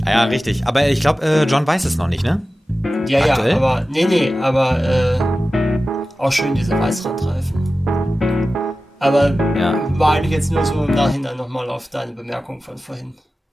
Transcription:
0.00 A1
0.14 A3 E4 F#4 D#5
0.32 muted fingered electric bass stroke
0.48 B1
0.81 A1
1.33 A3 E4 F#4 C#5
1.83 E2
2.02 F1
2.17 F#1
2.69 A1
2.84 A3 E4 F#4 C#5
3.02 muted fingered electric bass stroke
3.18 B1
3.52 A1
4.02 A3 E4 F#4 C#5
4.18 A3 E4 F#4 C#5
4.53 muted fingered electric bass stroke
4.71 E2
4.87 F#1 F#3
5.20 A3 E4 G#4
5.38 A1 E4 G#4
5.53 B1 A3 E4 F#4 G#4 D#5
5.71 F#3
5.87 A3 E4 G#4
6.38 A3 E4 G#4
6.54 A1 F#3
6.71 A3 E4 F#4 G#4 C#5
6.87 F#3
7.05 A3 E4 G#4
7.20 F#1 E4 G#4
7.39 F1
7.54 F#1 F#3
7.87 A3 E4 G#4
8.05 A1 E4 G#4
8.21 B1 A3 E4 F#4 G#4 C#5
8.39 F#3
8.55 A3 E4 G#4
9.05 A3 E4 G#4
9.21 A1 F#3
9.39 A3 E4 F#4 G#4 C#5
9.54 A3 E4 F#4 C#5
9.73 A3 E4 G#4
9.89 F#1 F#3
10.07 F1 A3 E4 G#4
10.22 F#1 F#3
10.56 A3 E4 G#4
10.74 A1 E4 G#4
10.88 B1 A3 E4 F#4 G#4 D#5
11.08 F#3

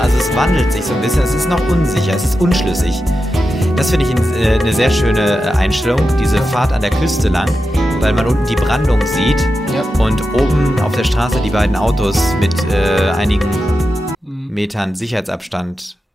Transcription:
Already playing: A3 B3 C#4 E4 G#4 B4 C#5 E5 G#5, downlifter
0.04 G#1 A4, kick, low conga, shaker
0.20 cross-stick, shaker
0.31 A3 B3 C#4 E4 G#5, high conga, shaker
0.47 F#1, shaker
0.59 kick, shaker
0.74 shaker
0.86 G3 A3 B3 D4 F#4 F#5, high conga, shaker
1.03 shaker
1.14 G1, kick, shaker
1.30 high conga, shaker
1.42 shaker
1.57 G1 G3 A3 B3 D4 F#4, cross-stick, high conga, shaker
1.69 kick, low conga, shaker
1.85 shaker
1.96 G2, cross-stick, high conga, low conga, shaker
2.13 cross-stick, shaker
2.24 kick, low conga, shaker
2.41 shaker
2.51 G1 G3 A3 A#3 D4 F#4 A5, cross-stick, high conga, shaker
2.59 B3
2.67 shaker
2.79 A1 F#5, kick, shaker
2.94 shaker
3.07 G1, high conga, shaker
3.23 shaker
3.33 E2 E3 G#3 B3 D#4 E4 F#4 D#5 F#5 G#5, kick, shaker
3.50 high conga, shaker
3.62 E2 F#4, shaker
3.78 cross-stick, high conga, shaker
3.89 kick, low conga, shaker
4.05 shaker
4.17 E2, cross-stick, high conga, low conga, shaker
4.33 shaker
4.44 D#2 G#4, kick, low conga, shaker
4.60 cross-stick, shaker
4.71 E3 G#3 B3 D#4 F4 G#4, high conga, shaker
4.80 F#4
4.87 C#2, shaker
4.99 kick, shaker
5.15 shaker
5.27 high conga, shaker
5.43 shaker
5.54 C2 F#4 G4 D5 C6, kick, shaker
5.70 high conga, shaker
5.82 E4, shaker
5.97 C2 E3 B3 C4 D4 G4, cross-stick, high conga, shaker
6.09 kick, low conga, shaker
6.25 kick, shaker
6.37 C3, cross-stick, high conga, low conga, shaker
6.53 cross-stick, shaker
6.64 kick, low conga, shaker
6.81 shaker
6.91 C2 E3 B3 C4 D4 G4, cross-stick, high conga, shaker
7.08 shaker
7.19 E2, kick, shaker
7.35 shaker
7.47 C2, cross-stick, open hi-hat, high conga, shaker
7.63 shaker
7.74 A1 E3 A3 B3 C#4 E4 G#4 C#5 G#5 B5, kick, shaker
7.90 high conga, shaker
8.02 A1 F#4, shaker
8.18 cross-stick, high conga, shaker
8.30 G#4, kick, low conga, shaker
8.45 shaker
8.57 A1, cross-stick, high conga, low conga, shaker
8.73 shaker
8.84 G#1 A4, kick, low conga, shaker
9.01 cross-stick, shaker
9.12 E3 A3 B3 C#4 G#5, high conga, shaker
9.28 F#1, shaker
9.40 kick, shaker
9.55 shaker
9.67 G3 A3 B3 D4 F4 F#4 F#5 A5, high conga, shaker
9.76 F#4
9.84 shaker
9.95 G1, kick, shaker
10.11 high conga, shaker
10.23 shaker
10.38 G1 G3 A3 A#3 D4 F#4, cross-stick, high conga, shaker
10.46 B3
10.50 kick, low conga, shaker
10.65 shaker
10.77 G2, cross-stick, high conga, low conga, shaker
10.94 cross-stick, shaker
11.05 kick, low conga, shaker
11.21 shaker
11.32 G1 G3 A3 B3 D4 E4, cross-stick, high conga, shaker
11.48 shaker
11.60 A1, kick, shaker
11.75 shaker
11.87 G1, high conga, shaker
12.03 shaker
12.14 E2 E3 G#3 B3 D#4 E4 F#4 G#5 E6, kick, shaker
12.31 high conga, shaker
12.42 E2 F#4, shaker
12.59 cross-stick, high conga, shaker
12.70 G#4, kick, low conga, shaker
12.85 shaker
12.97 E2, cross-stick, high conga, low conga, shaker
13.14 shaker
13.25 D#2 F#4, kick, low conga, shaker
13.41 cross-stick, shaker
13.52 E3 G#3 B3 D#4 F#4, high conga, shaker
13.61 G#4
13.68 C#2, shaker
13.80 kick, shaker
13.95 shaker
14.08 E4, high conga, shaker

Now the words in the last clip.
also es wandelt sich so ein bisschen, es ist noch unsicher, es ist unschlüssig. Das finde ich äh, eine sehr schöne äh, Einstellung, diese Ja. Fahrt an der Küste lang, weil man unten die Brandung sieht Ja. und oben auf der Straße die beiden Autos mit äh, einigen Metern Sicherheitsabstand